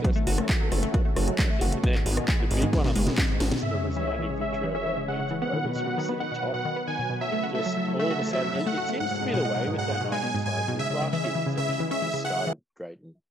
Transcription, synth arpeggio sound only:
\new Staff \with { instrumentName = "Synth arpeggio sound" } { \clef bass \time 4/4 \key cis \minor \tempo 4 = 134 fis16 a16 fis'16 a16 fis16 fis16 fis16 a16 fis'16 a16 fis16 fis16 fis16 a16 fis'16 a16 | gis,16 gis,16 gis,16 b,16 gis16 b,16 gis,16 gis,16 gis,16 b,16 gis16 b,16 gis,16 gis,16 gis,16 b,16 | cis16 cis16 cis16 e16 cis'16 e16 cis16 cis16 cis16 e16 cis'16 e16 cis16 cis16 cis16 e16 | b16 dis16 b,16 b,16 b,16 dis16 b16 dis16 b,16 b,16 b,16 dis16 b16 dis16 b,16 b,16 |
fis16 a16 fis'16 a16 fis16 fis16 fis16 a16 fis'16 a16 fis16 fis16 fis16 a16 fis'16 a16 | gis,16 gis,16 gis,16 b,16 gis16 b,16 gis,16 gis,16 gis,16 b,16 gis16 b,16 gis,16 gis,16 gis,16 b,16 | cis16 cis16 cis16 e16 cis'16 e16 cis16 cis16 cis16 e16 cis'16 e16 cis16 cis16 cis16 e16 | }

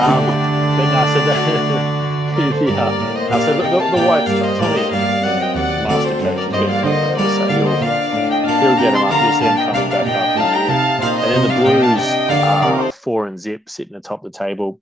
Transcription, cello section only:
\new Staff \with { instrumentName = "Cello section" } { \clef bass \time 4/4 \key g \minor \tempo 4 = 93 d2.~ d8 r8 | g,8 a,8 bes,8 c8 bes,8 g,8 a,8 g,8 | fis,8 ees,8 d,8 fis,8 g,8 d8 g8 d8 | bes,8 a,8 bes,8 c8 d8 bes,8 c8 bes,8 |
a,8 c8 bes,8 c8 bes,8 c8 d8 c8 | }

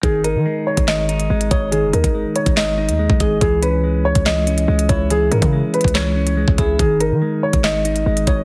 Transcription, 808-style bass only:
\new Staff \with { instrumentName = "808-style bass" } { \clef bass \time 4/4 \key cis \dorian \tempo 4 = 142 gis,,8. dis16 r8. gis,,4~ gis,,16 gis,,8 gis,,8~ | gis,,16 fis,,16 dis,16 gis,,8 r8 gis,,4 dis,8 b,,16 gis,,8 | cis,4.~ cis,16 cis,4~ cis,16 cis,8 cis,8~ | cis,8 gis,16 cis8 r8 cis,4. cis,16 cis,8 |
gis,,8. dis16 r8. gis,,4~ gis,,16 gis,,8 gis,,8 | }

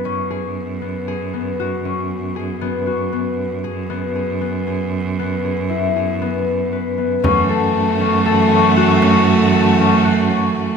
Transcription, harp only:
\new Staff \with { instrumentName = "Harp" } { \time 7/4 \key fis \minor \tempo 4 = 117 cis'8 gis'4 b8 gis'8 b8 fis'8 cis'4 gis'8 b8 fis'8 b4 | gis'8 b8 gis'8 b8 gis'4 b8 gis'8 e'8 gis'8 b4 b'8 b8 | cis'8 a'4 cis'8 a'8 cis'8 fis'8 cis'4 a'8 cis'8 fis'8 cis'4 | }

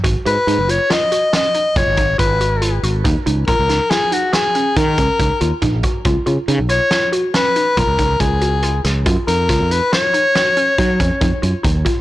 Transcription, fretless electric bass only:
\new Staff \with { instrumentName = "Fretless electric bass" } { \clef bass \time 7/4 \key gis \dorian \tempo 4 = 140 gis,,16 r16 gis,16 r16 gis,16 fis,,8 r2 r16 fis,,16 gis,,8. gis,,4. gis,,8 | dis,16 r16 cis,8 ais,,16 cis,8 r2 r16 dis8 cis,16 r16 cis,16 r16 dis,16 r16 ais,,8 r8 | cis,16 r16 cis16 r16 cis16 b,,8 r2 r16 b,,16 cis,8. cis,4. cis,8 | fis,16 r16 eis,8 cis,16 eis,8 r2 r16 fis8 eis,16 r16 eis,16 r16 fis,16 r16 dis,8 r8 | }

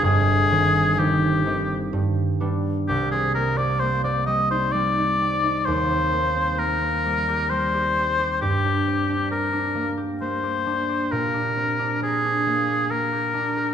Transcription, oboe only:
\new Staff \with { instrumentName = "Oboe" } { \time 3/4 \key c \minor \tempo 4 = 66 aes'4 g'4 r4 | g'16 aes'16 bes'16 d''16 c''16 d''16 ees''16 c''16 d''4 | c''4 bes'4 c''4 | g'4 bes'8. r16 c''4 |
bes'4 aes'4 bes'4 | }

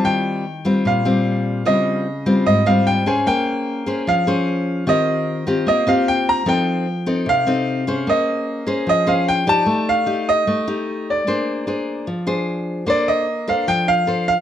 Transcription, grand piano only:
\new Staff \with { instrumentName = "Grand piano" } { \time 4/4 \key ees \mixolydian \tempo 4 = 150 g''2 f''2 | ees''2 ees''8 f''8 g''8 aes''8 | g''2 f''2 | ees''2 ees''8 f''8 g''8 bes''8 |
g''2 f''2 | ees''2 ees''8 f''8 g''8 a''8~ | a''8 f''4 ees''2 d''8~ | d''2. r4 |
\key bes \major d''8 ees''4 f''8 g''8 f''4 f''8 | }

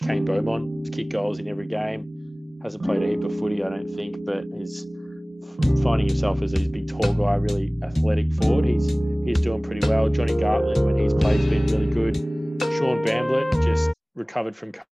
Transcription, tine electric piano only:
\new Staff \with { instrumentName = "Tine electric piano" } { \time 6/8 \key c \minor \tempo 4. = 43 << { r2. | r2. | r2. | r4. <d' aes'>8 <f' bes'>16 <g' c''>16 <f' bes'>16 <d' aes'>16~ |
<d' aes'>16 r2 r8. | } \\ { <ees bes c' d' g'>2. | <f aes c' d' g' aes'>2. | <ees bes c' d' g'>2. | <f aes c' d' aes'>2. |
<ees bes c' d' g'>2. | } >> }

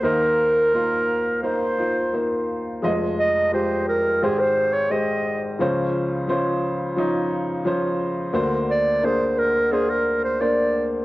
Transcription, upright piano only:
<<
  \new Staff \with { instrumentName = "Upright piano" } { \time 4/4 \key f \minor \tempo 4 = 87 <bes ees' c''>4 <bes ees' f'>4 <bes ees' c''>8 <bes ees' f'>8 <bes ees' c''>4 | <aes f' ees''>4 <aes f' g'>4 <aes g' c''>4 <aes g' c''>4 | <f des' c''>4 <f des' c''>4 <f des' ees'>4 <f des' c''>4 | <bes d' c''>4 <bes d' aes'>4 <bes d' c''>4 <bes d' c''>4 | }
  \new Staff \with { instrumentName = "Upright piano" } { \clef bass \time 4/4 \key f \minor <ees, ees>1 | <f,, f,>2 <aes,, aes,>2 | <des, des>1 | <d, d>1 | }
>>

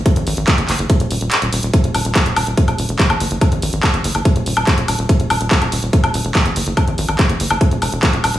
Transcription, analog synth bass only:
\new Staff \with { instrumentName = "Analog synth bass" } { \clef bass \time 4/4 \key ees \phrygian \tempo 4 = 143 r16 aes,,16 aes,,16 aes,,16 r16 ges,,16 ges,,16 ges,,16 r16 ees,,16 ees,,16 ees,,16 r16 ees,,16 ees,,16 ees,,16 | r16 ees,,16 ees,,16 ees,,16 r16 ees,,16 ees,,16 ees,,16 r16 ees,,16 ees,,16 fes,,16 r16 ges,,16 ges,,16 ges,,16 | r16 aes,,16 aes,,16 aes,,16 r16 ges,,16 ges,,16 ges,,16 r16 ees,,16 ees,,16 ees,,16 r16 ees,,16 ees,,16 ees,,16 | r16 ees,,16 ees,,16 ees,,16 r16 ees,,16 ees,,16 ees,,16 r16 ees,,16 ees,,16 fes,,16 r16 ges,,16 ges,,16 ges,,16 |
r16 aes,,16 aes,,16 aes,,16 r16 ges,,16 ges,,16 ges,,16 r16 ees,,16 fes,,16 fes,,16 r16 ees,,16 ees,,16 ees,,16 | }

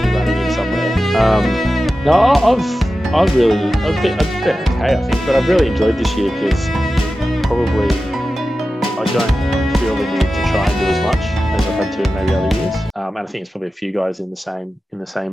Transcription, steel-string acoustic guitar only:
\new Staff \with { instrumentName = "Steel-string acoustic guitar" } { \time 4/4 \key cis \minor \tempo 4 = 130 << { b8 b8 b4 b4 b4~ | b8 b8 b'8 e'8 r8 e'8 a'8 r8 | cis'8 cis'8 cis'4 r8 b8 b8 b8 | <gis b e' b'>8 b8 b'8 e'4 b4. |
dis'8 b'8 fis'4 dis'4 fis'8 r8 | r1 | r1 | } \\ { b,4. b,4 fis4 b,8 | cis2 fis4. gis,8~ | gis,4. dis8 b,2 | cis2 gis,4 gis8 b,8~ |
b,4. b,4 fis4 b,8 | r1 | r1 | } >> }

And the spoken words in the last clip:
your running in somewhere. Um, no, I've I've really I've been, I've been okay, I think, but I've really enjoyed this year because probably I don't feel the need to try and do as much as I've had to in maybe other years. Um, and I think it's probably a few guys in the same in the same